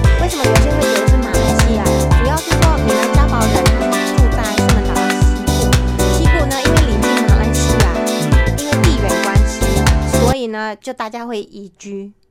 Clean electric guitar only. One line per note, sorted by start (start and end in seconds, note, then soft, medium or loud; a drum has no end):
0.04 0.19 E4 loud
0.04 0.19 G4 loud
0.04 0.19 A4 loud
0.04 0.19 C5 loud
0.30 muted clean electric guitar stroke soft
0.44 muted clean electric guitar stroke medium
0.56 muted clean electric guitar stroke soft
0.82 1.22 E4 medium
0.82 1.22 G4 medium
0.82 1.22 A4 medium
0.82 1.22 C5 medium
1.59 muted clean electric guitar stroke medium
1.74 muted clean electric guitar stroke soft
1.85 muted clean electric guitar stroke soft
2.11 2.25 D4 loud
2.11 2.25 F#4 medium
2.11 2.26 A4 loud
2.11 2.26 C5 loud
2.37 muted clean electric guitar stroke soft
2.51 muted clean electric guitar stroke medium
2.63 muted clean electric guitar stroke soft
2.88 3.29 D4 medium
2.88 3.29 F#4 medium
2.88 3.29 A4 medium
2.88 3.29 C5 medium
3.41 3.65 F#5 medium
3.66 3.91 E5 medium
3.66 muted clean electric guitar stroke medium
3.81 muted clean electric guitar stroke soft
3.92 4.35 D4 medium
3.92 4.35 F#4 medium
3.92 4.35 G4 medium
3.92 4.35 B4 loud
3.92 4.16 D5 medium
4.44 muted clean electric guitar stroke soft
4.58 muted clean electric guitar stroke medium
4.70 muted clean electric guitar stroke soft
4.95 5.36 D4 medium
4.95 5.36 F#4 medium
4.95 5.36 G4 medium
4.95 5.36 B4 medium
5.73 muted clean electric guitar stroke medium
5.87 muted clean electric guitar stroke soft
5.99 muted clean electric guitar stroke soft
6.25 6.39 D4 loud
6.25 6.39 F#4 medium
6.25 6.40 A4 loud
6.25 6.40 B4 loud
6.51 muted clean electric guitar stroke soft
6.65 muted clean electric guitar stroke medium
6.76 muted clean electric guitar stroke soft
7.03 7.43 D4 medium
7.03 7.43 F#4 medium
7.03 7.43 A4 medium
7.03 7.43 B4 loud
7.80 muted clean electric guitar stroke medium
7.94 muted clean electric guitar stroke soft
8.06 muted clean electric guitar stroke soft
8.32 8.46 E4 medium
8.32 8.46 G4 loud
8.32 8.46 A4 loud
8.32 8.47 C5 loud
8.58 muted clean electric guitar stroke soft
8.72 muted clean electric guitar stroke medium
8.84 muted clean electric guitar stroke soft
9.09 9.50 E4 medium
9.09 9.50 G4 medium
9.09 9.50 A4 medium
9.09 9.50 C5 loud
9.87 muted clean electric guitar stroke medium
10.01 muted clean electric guitar stroke soft
10.13 muted clean electric guitar stroke soft